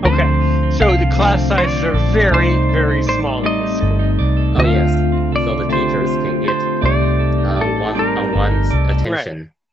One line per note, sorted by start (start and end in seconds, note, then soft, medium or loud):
0.00 0.11 D#3 soft
0.00 1.03 F3 medium
0.00 0.11 A#3 soft
0.00 0.26 D4 medium
0.04 0.76 D2 loud
0.04 1.18 D3 medium
0.04 1.04 A3 medium
0.04 1.04 C4 medium
0.04 0.11 C#4 medium
0.04 0.79 A4 medium
0.04 0.76 C5 loud
0.13 1.08 D4 medium
0.23 0.62 C4 medium
0.41 0.98 F4 medium
0.63 1.38 C4 medium
0.80 1.89 C2 medium
0.80 1.19 A4 medium
0.80 1.52 F5 loud
0.99 1.55 F4 soft
1.16 2.53 D3 medium
1.16 2.16 F3 medium
1.16 2.17 A3 medium
1.16 2.17 C4 medium
1.16 2.18 D4 medium
1.16 1.94 A4 medium
1.38 1.75 C4 medium
1.56 2.11 F4 medium
1.56 2.34 D5 loud
1.75 2.32 C4 medium
1.94 2.27 A#1 medium
1.94 2.32 A4 medium
2.12 2.38 F4 medium
2.29 3.07 C2 loud
2.29 3.29 G3 medium
2.29 3.30 A3 medium
2.29 3.43 C4 medium
2.29 3.31 D#4 medium
2.29 3.30 D5 medium
2.29 3.06 D5 medium
2.34 3.08 C5 loud
2.50 2.87 D#4 medium
2.69 3.25 A4 medium
2.88 3.60 D#4 medium
3.07 3.78 A1 medium
3.07 3.19 C5 loud
3.07 3.43 D5 medium
3.26 3.80 A4 medium
3.42 4.42 G3 medium
3.42 4.43 A3 medium
3.42 4.74 C4 medium
3.42 4.44 C4 medium
3.42 4.44 D#4 medium
3.42 4.18 D5 medium
3.46 4.59 D#5 loud
3.61 3.98 D#4 medium
3.81 4.16 G1 loud
3.81 4.36 A4 medium
3.99 4.64 D#4 medium
4.19 4.53 C2 medium
4.19 4.78 D5 medium
4.37 4.56 A4 medium
4.55 5.33 D2 loud
4.55 5.68 D3 medium
4.55 5.56 A3 medium
4.55 5.56 C4 medium
4.55 5.57 D4 medium
4.55 5.57 F4 medium
4.55 5.32 A4 medium
4.60 5.35 F5 loud
4.75 5.12 C4 medium
4.93 5.48 F4 medium
5.12 5.88 C4 medium
5.32 6.46 C2 medium
5.32 5.69 A4 medium
5.32 5.72 D5 loud
5.49 6.05 F4 soft
5.68 7.04 D3 medium
5.68 6.69 A3 medium
5.68 6.69 C4 medium
5.68 6.70 D4 medium
5.68 5.77 F4 medium
5.68 6.44 A4 medium
5.73 6.47 C5 medium
5.79 6.74 G4 medium
5.89 6.25 C4 medium
6.06 6.61 F4 medium
6.26 6.81 C4 medium
6.45 6.80 A#1 medium
6.45 7.04 A4 medium
6.45 6.85 C5 medium
6.63 6.90 F4 medium
6.81 7.59 C2 loud
6.81 7.82 A3 medium
6.81 7.94 C4 medium
6.81 7.83 D#4 medium
6.81 7.84 G4 medium
6.81 7.56 D5 medium
6.81 7.83 D5 medium
6.86 7.62 D5 loud
7.01 7.37 D#4 medium
7.20 7.76 A4 medium
7.38 8.14 D#4 medium
7.56 8.30 A1 medium
7.56 7.95 D5 medium
7.61 7.95 A4 medium
7.76 8.32 A4 soft
7.95 8.95 G3 medium
7.95 9.05 C4 medium
7.95 8.97 D#4 medium
7.95 8.70 D5 medium
7.95 8.96 D5 medium
7.95 8.97 A5 medium
7.99 8.75 A#4 medium
8.15 8.50 D#4 medium
8.33 8.69 G1 medium
8.33 8.88 A4 medium
8.51 9.05 D#4 medium
8.71 9.05 C2 medium
8.71 9.05 D5 medium
8.75 9.05 A4 medium
8.89 9.05 A4 medium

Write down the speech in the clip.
Okay. So, the class sizes are very, very small at this school. Oh yes, so the teachers can get uh, one-on-one attention.